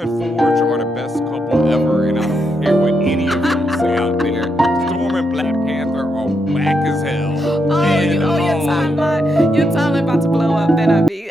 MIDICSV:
0, 0, Header, 1, 2, 480
1, 0, Start_track
1, 0, Tempo, 757576
1, 12, Time_signature, 4, 2, 24, 8
1, 2412, Tempo, 788436
1, 2892, Tempo, 833333
1, 3852, Tempo, 780234
1, 5772, Tempo, 738007
1, 6876, End_track
2, 0, Start_track
2, 0, Title_t, "Felt piano"
2, 0, Program_c, 0, 0
2, 0, Control_c, 0, 64, 127
2, 12, Note_on_c, 0, 46, 61
2, 19, Control_c, 0, 64, 0
2, 114, Control_c, 0, 64, 127
2, 244, Note_on_c, 0, 79, 90
2, 257, Note_on_c, 0, 62, 50
2, 258, Note_on_c, 0, 70, 71
2, 490, Note_on_c, 0, 58, 51
2, 718, Note_off_c, 0, 62, 0
2, 728, Note_on_c, 0, 62, 53
2, 934, Note_off_c, 0, 46, 0
2, 939, Note_off_c, 0, 70, 0
2, 948, Note_off_c, 0, 58, 0
2, 956, Note_off_c, 0, 62, 0
2, 958, Note_on_c, 0, 72, 70
2, 966, Control_c, 0, 64, 0
2, 966, Note_on_c, 0, 39, 62
2, 971, Note_on_c, 0, 63, 55
2, 979, Note_off_c, 0, 79, 0
2, 1075, Control_c, 0, 64, 127
2, 1208, Note_on_c, 0, 55, 51
2, 1420, Note_off_c, 0, 72, 0
2, 1426, Note_off_c, 0, 63, 0
2, 1453, Note_on_c, 0, 51, 48
2, 1684, Note_off_c, 0, 55, 0
2, 1684, Note_on_c, 0, 74, 103
2, 1693, Note_on_c, 0, 55, 49
2, 1697, Note_on_c, 0, 65, 69
2, 1909, Note_off_c, 0, 39, 0
2, 1920, Note_off_c, 0, 51, 0
2, 1925, Note_off_c, 0, 55, 0
2, 1939, Note_on_c, 0, 41, 60
2, 1940, Control_c, 0, 64, 0
2, 2057, Control_c, 0, 64, 127
2, 2142, Note_off_c, 0, 74, 0
2, 2148, Note_off_c, 0, 65, 0
2, 2175, Note_on_c, 0, 62, 48
2, 2403, Note_on_c, 0, 77, 68
2, 2414, Note_on_c, 0, 53, 43
2, 2416, Note_on_c, 0, 70, 50
2, 2646, Note_off_c, 0, 62, 0
2, 2655, Note_on_c, 0, 62, 45
2, 2869, Note_off_c, 0, 70, 0
2, 2871, Note_off_c, 0, 41, 0
2, 2878, Note_off_c, 0, 53, 0
2, 2888, Note_off_c, 0, 62, 0
2, 2889, Note_on_c, 0, 82, 89
2, 2891, Note_off_c, 0, 77, 0
2, 2891, Note_on_c, 0, 41, 52
2, 2897, Control_c, 0, 64, 0
2, 2900, Note_on_c, 0, 77, 63
2, 2993, Control_c, 0, 64, 127
2, 3128, Note_on_c, 0, 60, 42
2, 3372, Note_on_c, 0, 57, 43
2, 3591, Note_off_c, 0, 82, 0
2, 3597, Note_off_c, 0, 77, 0
2, 3610, Note_off_c, 0, 60, 0
2, 3618, Note_on_c, 0, 60, 44
2, 3828, Note_off_c, 0, 41, 0
2, 3837, Note_off_c, 0, 57, 0
2, 3846, Note_off_c, 0, 60, 0
2, 3850, Note_on_c, 0, 43, 54
2, 3859, Control_c, 0, 64, 0
2, 3966, Control_c, 0, 64, 127
2, 3981, Note_on_c, 0, 50, 45
2, 4098, Note_on_c, 0, 79, 83
2, 4099, Note_on_c, 0, 58, 44
2, 4226, Note_on_c, 0, 62, 41
2, 4338, Note_off_c, 0, 50, 0
2, 4347, Note_on_c, 0, 50, 40
2, 4455, Note_off_c, 0, 58, 0
2, 4465, Note_on_c, 0, 58, 39
2, 4574, Note_on_c, 0, 74, 59
2, 4575, Note_off_c, 0, 62, 0
2, 4584, Note_on_c, 0, 62, 43
2, 4588, Note_on_c, 0, 70, 49
2, 4592, Note_off_c, 0, 79, 0
2, 4694, Note_off_c, 0, 50, 0
2, 4703, Note_on_c, 0, 50, 41
2, 4810, Note_off_c, 0, 43, 0
2, 4819, Note_on_c, 0, 43, 55
2, 4928, Note_off_c, 0, 50, 0
2, 4938, Note_on_c, 0, 50, 38
2, 5052, Note_off_c, 0, 58, 0
2, 5061, Note_on_c, 0, 58, 44
2, 5293, Note_off_c, 0, 50, 0
2, 5302, Note_on_c, 0, 50, 43
2, 5408, Note_off_c, 0, 58, 0
2, 5417, Note_on_c, 0, 58, 38
2, 5515, Note_off_c, 0, 62, 0
2, 5517, Note_off_c, 0, 70, 0
2, 5524, Note_on_c, 0, 75, 71
2, 5564, Note_off_c, 0, 74, 0
2, 5653, Note_off_c, 0, 50, 0
2, 5662, Note_on_c, 0, 50, 44
2, 5749, Note_off_c, 0, 43, 0
2, 5757, Note_on_c, 0, 76, 72
2, 5761, Note_off_c, 0, 58, 0
2, 5772, Note_off_c, 0, 50, 0
2, 5772, Note_on_c, 0, 73, 52
2, 5773, Note_off_c, 0, 75, 0
2, 5778, Note_on_c, 0, 45, 60
2, 5779, Control_c, 0, 64, 0
2, 5897, Control_c, 0, 64, 127
2, 5898, Note_on_c, 0, 52, 51
2, 6020, Note_on_c, 0, 61, 48
2, 6135, Note_on_c, 0, 64, 49
2, 6251, Note_off_c, 0, 52, 0
2, 6261, Note_on_c, 0, 52, 51
2, 6371, Note_off_c, 0, 61, 0
2, 6381, Note_on_c, 0, 61, 46
2, 6459, Note_off_c, 0, 76, 0
2, 6489, Note_off_c, 0, 64, 0
2, 6497, Note_on_c, 0, 80, 59
2, 6498, Note_on_c, 0, 64, 50
2, 6606, Note_off_c, 0, 80, 0
2, 6610, Note_off_c, 0, 52, 0
2, 6620, Note_on_c, 0, 52, 51
2, 6620, Note_on_c, 0, 78, 65
2, 6706, Note_off_c, 0, 73, 0
2, 6728, Note_off_c, 0, 78, 0
2, 6730, Note_off_c, 0, 45, 0
2, 6736, Note_on_c, 0, 76, 62
2, 6740, Note_on_c, 0, 45, 61
2, 6856, Note_off_c, 0, 52, 0
2, 6876, Note_off_c, 0, 45, 0
2, 6876, Note_off_c, 0, 61, 0
2, 6876, Note_off_c, 0, 64, 0
2, 6876, Note_off_c, 0, 76, 0
2, 6876, End_track
0, 0, End_of_file